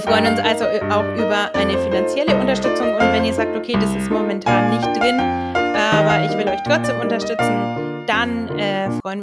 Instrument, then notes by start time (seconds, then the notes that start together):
upright piano
0.07 G2 A#4 D#5 G5
0.25 F5
0.43 A#3 D#4 A#4
0.62 D#5
0.81 G2
1.00 D5
1.18 A#3 D#4 A#4 D#5
1.54 F2 A3 D5
1.73 C5
1.91 A3 D#4 F4 C5
2.27 C2 A4 C5 D#5
2.64 A3 D#4 F4 D5
2.82 D#5
3.00 F2 A3 A4 C5 F5
3.19 C5
3.37 A3 D#4 F4
3.74 C2
4.10 A3 D#4 F4
4.46 A#2 D4 D5 F5 G#5
4.82 A#3 D4 F4 G5
5.01 F5
5.18 F2 G5
5.55 A#3 D4 F4 F5
5.74 D5
5.92 D#3 G4 A#4 D#5
6.10 F5
6.28 G3 A#3 D#4
6.47 G5
6.66 A#2
6.84 D5
7.02 G3 A#3 D#4
7.21 D#5
7.39 A#2 D4 A#4 D5 F5
7.76 D3 A#3 F4
8.12 F2
8.49 D3 A#3 F4
8.86 A#2 D4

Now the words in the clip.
freuen uns also auch über eine finanzielle Unterstützung und wenn ihr sagt, okay, das ist momentan nicht drin, aber ich will euch trotzdem unterstützen, dann äh, freuen